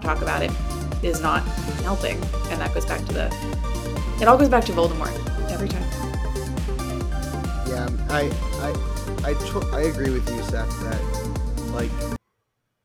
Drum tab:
CC |----------------|x---------------|----------------|----------------|
RD |----------------|x---x---x---x---|x---x---x---x---|x---x---x---x---|
HH |xxoxxxoxxxoxxxox|xxoxxxoxxxoxxxox|xxoxxxoxxxoxxxox|xxoxxxoxxxoxxxox|
TB |xxxxxxxxxxxxxxxx|xxxxxxxxxxxxxxxx|xxxxxxxxxxxxxxxx|xxxxxxxxxxxxxxxx|
SD |---ro---oooooooo|---ro----r--o---|---ro-------o--r|---ro----r--o---|
BD |o---o---o---o---|o---o---o---o---|o---o---o---o---|o---o---o---o---|

CC |----------------|----------------|----------------|
RD |x---x---x---x---|x---x---x---x---|x---x---x---x---|
HH |xxoxxxoxxxoxxxox|xxoxxxoxxxoxxxox|xxoxxxoxxxoxxxox|
TB |xxxxxxxxxxxxxxxx|xxxxxxxxxxxxxxxx|xxxxxxxxxxxxxxxx|
SD |---ro-------o--r|---ro----r--o---|---ro-------o--r|
BD |o---o---o---o---|o---o---o---o---|o---o---o---o---|